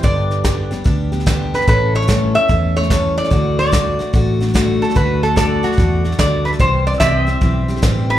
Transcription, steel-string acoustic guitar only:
X:1
M:4/4
L:1/8
Q:"Swing" 1/4=146
K:Dmix
V:1 name="Steel-string acoustic guitar"
[G,,D,G,B,DG]2 [G,,D,G,B,DG] [G,B,DG] [G,B,DG] [G,B,DG] [G,,D,G,B,DG]2 | [A,,E,A,^CA]2 [A,,E,A,CA] [A,CA] [E,A,CA] [A,CA] [A,,E,A,CA]2 | [D,A,DF]2 [D,A,DF] [A,DF] [D,A,DF] [A,DF] [D,A,DF]2 | [D,A,DF]2 [D,A,DF] [A,DF] [D,A,DF] [A,DF] [D,A,DF]2 |
[C,E,G,CG]2 [C,E,G,CG] [G,CG] [E,G,CG] [G,CG] [C,E,G,CG]2 |]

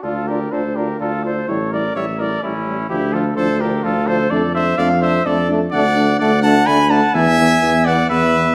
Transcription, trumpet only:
X:1
M:3/4
L:1/8
Q:1/4=127
K:Dm
V:1 name="Trumpet"
F G A G F A | A B ^c B ^C2 | E F A G F A | A c d c A z |
[K:Dlyd] d2 d f g f | e3 d B2 |]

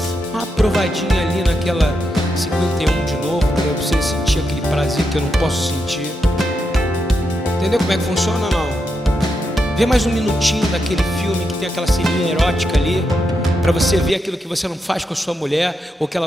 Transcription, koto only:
X:1
M:4/4
L:1/8
Q:"Swing 16ths" 1/4=85
K:F
V:1 name="Koto"
d2 c A4 z | c2 z d4 d- | d2 c A4 z | c2 z d4 d- |
d2 c A4 z |]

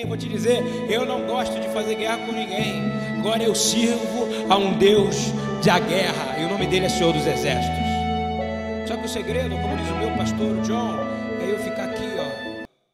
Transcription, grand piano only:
X:1
M:3/4
L:1/8
Q:1/4=71
K:A
V:1 name="Grand piano"
(3A,,, A, E (3A E e (3A E A, | (3C,, A, E (3A E e (3A E A, | (3C,, A, =G (3A G =g (3D,, A, [FA] | (3E,, A, A (3c A a (3E,, G, [EB] |
(3A,, A, E (3c A e (3A c E |]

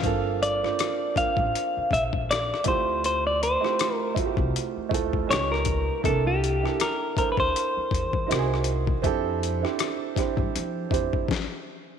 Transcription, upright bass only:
X:1
M:4/4
L:1/16
Q:"Swing 16ths" 1/4=80
K:F
V:1 name="Upright bass" clef=bass
G,,,4 z3 A,,, z2 B,,,4 D,,2- | D,,4 z3 C,, z2 D,,2 ^C,,4 | C,,4 z3 D,, z2 E,,2 C,,4 | F,,4 z3 G,, F,2 F,,2 z4 |]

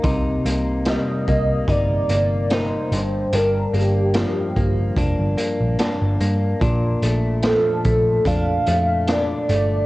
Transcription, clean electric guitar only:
X:1
M:4/4
L:1/8
Q:"Swing 16ths" 1/4=73
K:Bb
V:1 name="Clean electric guitar"
[C,E] B, G, B, E B, E G,, | [G,,D] B, F, B, D B, D B, | [B,,D] A, F, A, D A, D A, |]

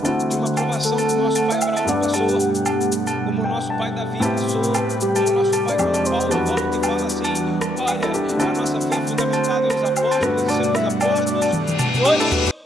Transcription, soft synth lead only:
X:1
M:4/4
L:1/16
Q:"Swing 16ths" 1/4=115
K:G
V:1 name="Soft synth lead"
z6 A4- A e3 d2 | G6 z8 z2 | z6 G4- G d3 c2 | B6 z8 z2 |
z6 c6 c2 B2 | d2 e2 d4 z8 |]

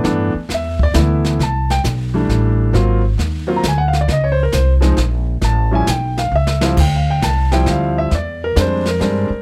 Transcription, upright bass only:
X:1
M:3/4
L:1/8
Q:"Swing" 1/4=134
K:G
V:1 name="Upright bass" clef=bass
G,, z E,,2 D,,2 | [K:C] C,,2 B,,,2 A,,,2 | _A,,,2 _E,,2 D,,2 | _D,,2 C,,2 _B,,,2 |
A,,,2 B,,,2 ^C,,2 | D,,2 C,,2 D,,2 | E,,2 F,,2 G,, z |]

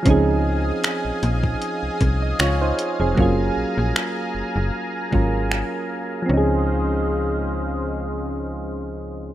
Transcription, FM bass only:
X:1
M:4/4
L:1/16
Q:"Swing 16ths" 1/4=77
K:Db
V:1 name="FM bass" clef=bass
D,,4 z B,,, B,,,2 z C,, C,,2 D,,2 z F,,, | G,,,2 B,,, B,,, z2 G,,, G,,, z2 A,,,3 z3 | D,,16 |]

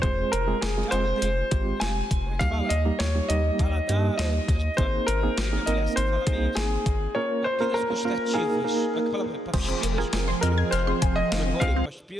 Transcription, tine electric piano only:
X:1
M:4/4
L:1/16
Q:1/4=101
K:Fm
V:1 name="Tine electric piano"
[A,CFA]2 z [A,CFA] z [A,CFA] [A,CFA]3 z [A,CFG]4 z2 | [G,B,EG]2 z [G,B,EG] z [G,B,EG] [G,B,EG]3 z [G,B,EG]4 z2 | [B,CEA]2 z [B,CEA] z [B,CEA] [B,CEB]3 z [B,CEA]4 z2 | [B,DFB]2 z [B,DFB] z [B,DFB] [B,DFB]2 [B,EAB]2 [B,EAB]4 z2 |
[CFAc]2 z [CFAB]2 z [CFAe]2 z [CFAc]3 z2 [CFAc] z |]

